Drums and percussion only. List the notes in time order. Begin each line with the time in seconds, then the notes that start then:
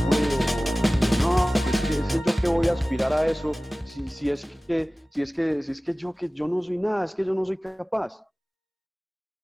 0.12 snare, closed hi-hat
0.22 snare
0.30 closed hi-hat
0.40 snare
0.47 closed hi-hat
0.58 closed hi-hat
0.66 closed hi-hat
0.75 closed hi-hat
0.84 snare, closed hi-hat
0.94 kick
1.02 snare, closed hi-hat
1.12 snare, closed hi-hat
1.20 kick, closed hi-hat
1.30 closed hi-hat
1.37 kick, closed hi-hat
1.47 closed hi-hat
1.55 snare, closed hi-hat
1.66 snare
1.73 snare, closed hi-hat
1.83 snare
1.92 closed hi-hat
2.09 closed hi-hat
2.27 snare, closed hi-hat
2.38 kick
2.45 closed hi-hat
2.63 kick, closed hi-hat
2.81 kick, closed hi-hat
2.99 snare, closed hi-hat
3.09 snare
3.17 closed hi-hat
3.27 snare
3.53 closed hi-hat
3.64 closed hi-hat
3.71 snare, closed hi-hat
3.81 kick
3.90 closed hi-hat
3.99 kick
4.07 kick, closed hi-hat
4.17 closed hi-hat
4.25 kick, closed hi-hat
4.35 closed hi-hat
4.43 snare, closed hi-hat
4.54 snare
4.61 closed hi-hat
4.79 kick, closed hi-hat
4.96 closed hi-hat
5.14 snare, closed hi-hat
5.24 kick
5.33 closed hi-hat
5.50 kick, closed hi-hat
5.68 kick, closed hi-hat
5.86 snare, closed hi-hat
5.97 snare
6.05 closed hi-hat
6.13 snare
6.23 closed hi-hat
6.32 closed hi-hat
6.40 snare, closed hi-hat
6.51 snare
6.58 snare, closed hi-hat
6.69 kick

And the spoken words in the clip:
puedo, o, no, pues es que, es que yo que voy a aspirar a eso, si, si, es que, si es que, si es que yo que yo no soy nada, es que yo no soy capaz.